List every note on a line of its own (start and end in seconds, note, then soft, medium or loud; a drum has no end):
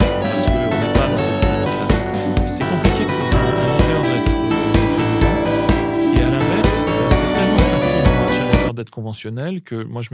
0.00 0.20 G1 medium
0.00 0.35 D3 medium
0.00 0.36 F#3 medium
0.00 0.35 B3 medium
0.00 0.35 D4 medium
0.00 0.23 G4 medium
0.00 0.24 B4 medium
0.00 0.22 D5 loud
0.00 kick loud
0.00 snare loud
0.00 closed hi-hat medium
0.22 0.53 G2 loud
0.22 0.69 E4 medium
0.22 0.69 G4 medium
0.22 0.46 C#5 medium
0.22 open hi-hat medium
0.36 0.60 G2 medium
0.36 0.60 D3 medium
0.36 0.60 F#3 medium
0.36 0.60 B3 medium
0.36 0.59 D4 medium
0.46 0.82 E5 loud
0.46 kick loud
0.60 1.07 F#3 soft
0.60 1.06 B3 soft
0.60 1.06 D4 soft
0.71 0.91 G1 medium
0.71 0.95 F#4 medium
0.71 0.94 A4 medium
0.71 open hi-hat medium
0.83 1.17 D5 medium
0.95 1.15 G1 loud
0.95 1.19 G4 medium
0.95 1.18 B4 medium
0.95 kick loud
0.95 snare loud
0.95 closed hi-hat medium
1.06 1.42 F#3 soft
1.06 1.43 B3 soft
1.06 1.42 D4 medium
1.18 1.38 G1 loud
1.18 1.42 F#4 medium
1.18 1.41 A4 medium
1.18 1.62 C#5 medium
1.18 open hi-hat medium
1.42 1.62 G1 medium
1.42 1.90 G2 medium
1.42 1.90 D3 medium
1.42 1.90 F#3 medium
1.42 1.91 B3 medium
1.42 1.92 D4 medium
1.42 1.66 F#4 medium
1.42 1.66 A4 medium
1.42 kick loud
1.42 closed hi-hat medium
1.66 1.85 G1 medium
1.66 1.89 G4 medium
1.66 1.90 B4 medium
1.66 open hi-hat medium
1.90 2.09 G1 medium
1.90 2.26 D3 medium
1.90 2.26 F#3 medium
1.90 2.25 B3 medium
1.90 2.57 D4 medium
1.90 2.25 D4 medium
1.90 2.57 F#4 medium
1.90 kick loud
1.90 snare loud
2.13 2.43 G2 medium
2.13 open hi-hat medium
2.26 2.50 G2 medium
2.26 2.50 D3 medium
2.26 2.50 F#3 medium
2.26 2.50 B3 medium
2.26 2.49 D4 medium
2.37 kick loud
2.37 closed hi-hat medium
2.50 2.97 F#3 soft
2.50 2.97 B3 medium
2.50 2.97 D4 medium
2.61 2.81 G1 medium
2.61 2.84 E4 medium
2.61 2.84 G4 medium
2.61 open hi-hat medium
2.84 3.04 G1 medium
2.84 3.08 F#4 medium
2.84 3.20 F#4 loud
2.84 3.08 A4 medium
2.84 kick medium
2.84 snare loud
2.84 closed hi-hat medium
2.97 3.33 F#3 soft
2.97 3.33 B3 soft
2.97 3.32 D4 soft
3.08 3.28 G1 medium
3.08 3.33 G4 medium
3.08 3.32 B4 medium
3.08 open hi-hat medium
3.21 3.32 F#4 medium
3.32 3.52 A1 loud
3.32 3.80 A2 medium
3.32 3.78 D3 medium
3.32 3.65 G3 loud
3.32 3.78 G3 medium
3.32 3.80 D4 medium
3.32 3.66 E4 medium
3.32 3.80 E4 medium
3.32 4.04 F#4 loud
3.32 kick loud
3.32 closed hi-hat medium
3.56 3.75 A1 loud
3.56 open hi-hat medium
3.67 3.80 F#4 medium
3.67 3.79 A4 medium
3.79 3.99 A1 medium
3.79 4.15 D3 medium
3.79 4.15 G3 medium
3.79 4.15 D4 medium
3.79 4.14 E4 medium
3.79 4.02 G4 medium
3.79 4.04 B4 medium
3.79 kick loud
3.79 snare loud
3.79 closed hi-hat medium
4.03 4.32 A2 medium
4.03 4.48 E4 medium
4.03 6.60 E4 medium
4.03 4.48 G4 medium
4.03 open hi-hat medium
4.15 4.40 A2 medium
4.15 4.40 D3 medium
4.15 4.39 G3 medium
4.15 4.39 D4 medium
4.15 4.37 E4 medium
4.26 kick medium
4.26 closed hi-hat medium
4.38 4.86 G3 soft
4.38 4.86 D4 soft
4.38 4.84 E4 medium
4.50 4.70 A1 medium
4.50 4.75 F#4 soft
4.50 4.75 A4 medium
4.50 open hi-hat medium
4.74 4.94 A1 medium
4.74 4.99 G4 medium
4.74 4.98 B4 medium
4.74 kick loud
4.74 snare loud
4.74 closed hi-hat medium
4.86 5.21 G3 soft
4.86 5.21 D4 soft
4.86 5.21 E4 medium
4.98 5.17 A1 loud
4.98 5.22 F#4 medium
4.98 5.21 A4 medium
4.98 open hi-hat medium
5.21 5.41 A1 loud
5.21 5.69 A2 medium
5.21 5.69 D3 medium
5.21 5.68 G3 medium
5.21 5.70 D4 loud
5.21 5.46 E4 medium
5.21 5.70 E4 medium
5.21 5.45 A4 loud
5.21 kick loud
5.21 closed hi-hat medium
5.45 5.65 A1 medium
5.45 5.67 G4 medium
5.45 5.69 B4 medium
5.45 open hi-hat medium
5.68 5.88 A1 loud
5.68 6.05 D3 medium
5.68 6.05 G3 medium
5.68 6.05 D4 medium
5.68 6.37 E4 medium
5.68 6.04 E4 medium
5.68 6.36 G4 medium
5.68 kick loud
5.68 snare medium
5.68 closed hi-hat medium
5.93 6.22 A2 medium
5.93 open hi-hat medium
6.05 6.29 A2 medium
6.05 6.29 D3 medium
6.05 6.29 G3 medium
6.05 6.28 D4 medium
6.05 6.27 E4 medium
6.16 kick loud
6.16 closed hi-hat medium
6.28 6.76 G3 soft
6.28 6.76 D4 medium
6.28 6.74 E4 medium
6.40 6.60 A1 loud
6.40 6.64 F#4 medium
6.40 6.63 A4 medium
6.40 open hi-hat medium
6.64 6.83 A1 medium
6.64 6.88 G4 medium
6.64 7.13 A4 loud
6.64 6.87 B4 medium
6.64 7.08 A6 medium
6.64 kick loud
6.64 snare loud
6.64 closed hi-hat medium
6.76 7.12 G3 soft
6.76 7.11 D4 medium
6.76 7.11 E4 medium
6.87 7.07 A1 loud
6.87 7.11 A4 medium
6.87 7.11 C#5 medium
6.87 open hi-hat medium
7.11 7.31 B1 loud
7.11 7.47 B2 medium
7.11 7.47 F#3 medium
7.11 8.70 F#3 loud
7.11 7.47 B3 medium
7.11 8.70 B3 medium
7.11 7.35 D4 medium
7.11 8.70 D4 loud
7.11 7.46 D4 medium
7.11 7.34 F#4 loud
7.11 7.57 D5 loud
7.11 7.55 D7 medium
7.11 kick loud
7.11 crash loud
7.35 7.54 B1 medium
7.35 7.58 F#4 medium
7.35 7.58 A4 medium
7.35 open hi-hat medium
7.47 7.82 F#3 soft
7.47 7.83 B3 medium
7.47 7.82 D4 medium
7.57 7.78 B1 medium
7.57 7.82 F#4 medium
7.57 7.81 B4 medium
7.57 8.06 C#5 loud
7.57 8.02 C#7 medium
7.57 kick loud
7.57 snare loud
7.57 ride medium
7.82 8.01 C#2 loud
7.82 8.28 B2 medium
7.82 8.30 F#3 medium
7.82 8.30 B3 medium
7.82 8.30 D4 medium
7.82 8.06 B4 medium
7.82 8.05 D5 medium
7.82 open hi-hat medium
8.05 8.25 B1 loud
8.05 8.30 F#4 medium
8.05 8.27 B4 loud
8.05 8.29 C#5 medium
8.05 8.28 B6 medium
8.05 kick loud
8.05 hi-hat pedal medium
8.05 ride soft
8.29 8.49 B2 medium
8.29 8.52 B2 medium
8.29 8.52 F#3 medium
8.29 8.53 B3 medium
8.29 8.54 D4 medium
8.29 8.53 G4 medium
8.29 8.51 B4 loud
8.29 8.53 B4 medium
8.29 8.51 B6 medium
8.29 open hi-hat medium
8.52 8.70 B1 medium
8.52 8.65 B2 medium
8.52 8.65 F#3 medium
8.52 8.64 B3 medium
8.52 8.63 D4 medium
8.52 8.70 B4 loud
8.52 8.70 B4 medium
8.52 8.70 D5 medium
8.52 8.70 B6 medium
8.52 kick loud
8.52 snare loud
8.52 hi-hat pedal medium
8.52 ride medium
8.64 8.70 F#3 soft
8.64 8.70 B3 medium
8.64 8.70 D4 medium